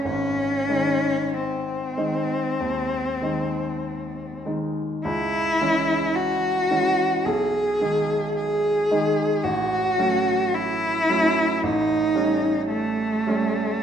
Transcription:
<<
  \new Staff \with { instrumentName = "Cello" } { \time 4/4 \key gis \phrygian \tempo 4 = 54 cis'4 bis2~ bis8 r8 | e'4 fis'4 gis'4 gis'4 | fis'4 e'4 dis'4 a4 | }
  \new Staff \with { instrumentName = "Grand piano" } { \clef bass \time 4/4 \key gis \phrygian gis,,8 <dis gis dis'>4 <dis gis dis'>8 dis,8 <dis gis dis'>4 <dis gis dis'>8 | cis,8 <e gis cis'>4 <e gis cis'>8 b,,8 <dis gis dis'>4 <dis gis dis'>8 | a,,8 <fis a cis'>4 <fis a cis'>8 a,,8 <g a cis'>4 <g a cis'>8 | }
>>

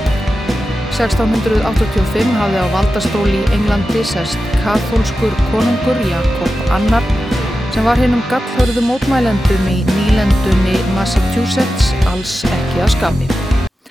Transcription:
<<
  \new Staff \with { instrumentName = "Lead electric guitar" } { \time 4/4 \key c \minor \tempo 4 = 140 d''8 b'2 r4. | r4 f''4 ees''4 c''8 c''8 | bes'8 d''2 r4. | r4 ees''4 c''4 c''4 |
b'4. r2 r8 | r1 | r1 | r1 | }
  \new Staff \with { instrumentName = "Overdriven electric guitar" } { \clef bass \time 4/4 \key c \minor <g, d g b d'>4 <g, d g b d'>8 <g, d g b d'>8 <g, d g b d'>4 <g, d g b d'>8 <g, d g b d'>8 | <c g c' ees'>4 <c g c' ees'>8 <c g c' ees'>8 <c g c' ees'>4 <c g c' ees'>8 <c g c' ees'>8 | <bes, d f bes d'>4 <bes, d f bes d'>8 <bes, d f bes d'>8 <bes, d f bes d'>4 <bes, d f bes d'>8 <c g c' ees'>8 | <c g c' ees'>4 <c g c' ees'>8 <c g c' ees'>8 <c g c' ees'>4 <c g c' ees'>8 <c g c' ees'>8 |
<g, d g b d'>4 <g, d g b d'>8 <g, d g b d'>8 <g, d g b d'>4 <g, d g b d'>8 <g, d g b d'>8 | r4 <c g c'>4 <bes, f bes>8 <c g>8 <ees bes ees'>8 <c g c'>8~ | <c g c'>8 <bes, f bes>4. <fis cis' fis'>4. <c g c'>8 | r4 <f, c f>4 <ees bes ees'>8 <f, c>8 <aes, ees aes>8 <f, c f>8 | }
  \new Staff \with { instrumentName = "Fingered electric bass" } { \clef bass \time 4/4 \key c \minor g,,8 d,8 b,,8 b,,8 g,,8 g,,8 c,8 d,8 | c,8 c,8 g,8 ees,8 c,4 ees,4 | bes,,8 f,8 d,8 d,8 bes,,8 bes,,8 b,,8 c,8 | c,8 c,8 g,8 ees,8 c,4 fis,,4 |
g,,8 d,8 b,,8 b,,8 g,,8 g,,8 r4 | r4 c,4 bes,,8 c,8 ees,8 c,8~ | c,8 bes,,4. fis,4. c,8 | r4 f,,4 ees,8 f,,8 aes,,8 f,,8 | }
  \new DrumStaff \with { instrumentName = "Drums" } \drummode { \time 4/4 <hho bd>8 bd8 <hho sn>4 hho8 bd8 <hho sn>8 bd8 | <hho bd>8 bd8 <hho sn>4 hho8 bd8 <hho sn>16 sn16 bd8 | <hho bd>8 bd8 <hho sn>4 hho8 bd8 <hho sn>8 bd16 sn16 | hho8 bd8 <hho sn>4 hho8 bd8 <hho sn>8 bd16 sn16 |
<hho bd>8 bd8 <hho sn>4 hho8 bd8 r4 | <cymc bd>8 sn8 <hho sn>4 <hho bd>4 <hho sn>8 bd8 | <hho bd>8 bd8 <hho sn>8 sn8 <hho bd>4 <hho sn>8 bd8 | <cymc bd>8 sn8 <hho sn>8 sn8 <hho bd>4 <hho sn>8 bd8 | }
>>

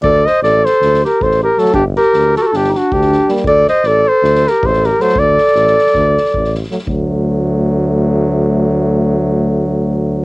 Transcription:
<<
  \new Staff \with { instrumentName = "Flugelhorn" } { \time 9/8 \tempo 4. = 105 d''8 ees''8 d''8 c''4 bes'8 c''8 bes'8 a'8 | g'8 bes'4 a'32 bes'32 a'16 g'16. g'32 fis'8 g'4~ g'32 r16. | d''8 ees''8 d''8 c''4 bes'8 c''8 bes'8 c''8 | d''2.~ d''8 r4 |
r1 r8 | r1 r8 | }
  \new Staff \with { instrumentName = "Clarinet" } { \time 9/8 a'8 c''8 a'8 a'4 g'8 a'8 g'8 fis'8 | d'8 g'4 fis'32 g'32 fis'16 d'16. ees'32 d'8 d'4~ d'32 r16. | a'8 c''8 a'8 a'4 g'8 a'8 g'8 a'8 | a'2.~ a'8 r4 |
r1 r8 | r1 r8 | }
  \new Staff \with { instrumentName = "Euphonium" } { \time 9/8 r1 a8~ | a8 r2. r8 bes8~ | bes8 r2. r8 a8~ | a8 r2. r8 a8 |
a1~ a8~ | a1~ a8 | }
  \new Staff \with { instrumentName = "Trombone" } { \clef bass \time 9/8 r1 fis8~ | fis8 r2. r8 g8~ | g8 r2. r8 fis8~ | fis8 r2. r8 fis8 |
fis1~ fis8~ | fis1~ fis8 | }
  \new Staff \with { instrumentName = "Tuba" } { \clef bass \time 9/8 d,4 a,,4 d,4 a,,4. | g,,4 d,4 g,,4 d,4. | d,4 a,,4 d,4 a,,4. | d,4 a,,4 d,4 a,,4. |
d,1~ d,8~ | d,1~ d,8 | }
  \new DrumStaff \with { instrumentName = "Drums" } \drummode { \time 9/8 bd8 sn8 sn8 sn8 sn16 sn16 sn8 bd16 sn8. sn16 sn16 | bd8 sn8 sn8 sn8 sn16 sn16 sn8 bd16 sn16 sn8 sn16 sn16 | bd8 sn8 sn4 sn16 sn16 sn8 bd16 sn16 sn8 sn16 sn16 | bd8 sn16 sn16 sn16 sn16 sn16 sn16 <bd sn>8 sn16 sn16 bd16 sn16 sn16 sn16 sn16 sn16 |
bd4 r4 r4 r4. | r4 r4 r4 r4. | }
>>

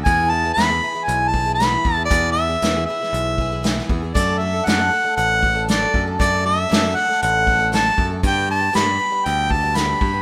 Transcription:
<<
  \new Staff \with { instrumentName = "Harmonica" } { \time 4/4 \key d \major \tempo 4 = 118 gis''8 a''8 b''4 gis''8 a''8 b''4 | d''8 e''4 e''2 r8 | d''8 e''8 fis''4 fis''4 d''8. r16 | d''8 e''4 fis''8 fis''4 a''8. r16 |
g''8 a''8 b''4 g''8 a''8 b''4 | }
  \new Staff \with { instrumentName = "Twelve-string acoustic guitar" } { \time 4/4 \key d \major <e, b, e b e' gis'>8 <e b e' gis'>16 <e b e' gis'>16 <e, b, e b e' gis'>16 <e b e' gis'>16 <e b e' gis'>16 <e b e' gis'>8. <e b e' gis'>16 <e b e' gis'>16 <e, b, e b e' gis'>8 <e b e' gis'>16 <e b e' gis'>16 | <e, b, e b e' gis'>8 <e b e' gis'>16 <e b e' gis'>16 <e, b, e b e' gis'>16 <e b e' gis'>16 <e b e' gis'>16 <e b e' gis'>8. <e b e' gis'>16 <e b e' gis'>16 <e, b, e b e' gis'>8 <e b e' gis'>16 <e b e' gis'>16 | <fis a d' a'>8 <fis a d' a'>16 <a d' a'>16 <fis a d' a'>16 <a d' a'>16 <fis a d' a'>16 <a d' a'>8. <fis a d' a'>16 <a d' a'>16 <fis a d' a'>8 <fis a d' a'>16 <a d' a'>16 | <fis a d' a'>8 <fis a d' a'>16 <a d' a'>16 <fis a d' a'>16 <a d' a'>16 <fis a d' a'>16 <a d' a'>8. <fis a d' a'>16 <a d' a'>16 <fis a d' a'>8 <fis a d' a'>16 <a d' a'>16 |
<g, d g b d' g'>8 <g b d' g'>16 <g b d' g'>16 <g, d g b d' g'>16 <g b d' g'>16 <g b d' g'>16 <g b d' g'>8. <g b d' g'>16 <g b d' g'>16 <g, d g b d' g'>8 <g b d' g'>16 <g b d' g'>16 | }
  \new Staff \with { instrumentName = "Picked electric bass" } { \clef bass \time 4/4 \key d \major e,4 e,8 r8 b,,4. e,8 | e,4 e,8 r8 b,,4. e,8 | fis,4 fis,8 r8 a,,4. fis,8 | fis,4 fis,8 r8 a,,4. fis,8 |
g,4 g,8 r8 d,4. g,8 | }
  \new DrumStaff \with { instrumentName = "Drums" } \drummode { \time 4/4 <hh bd>4 <hh sn>4 hh8 bd8 <hh sn>8 bd8 | <hh bd>4 <hh sn>8. sn16 hh8 bd8 <hh sn>16 sn16 bd8 | <hh bd>4 <hh sn>4 hh8 bd8 <hh sn>8 bd8 | <hh bd>4 <hh sn>8. sn16 hh8 bd8 <hh sn>8 bd8 |
<hh bd>4 <hh sn>4 hh8 bd8 <hh sn>8 bd8 | }
>>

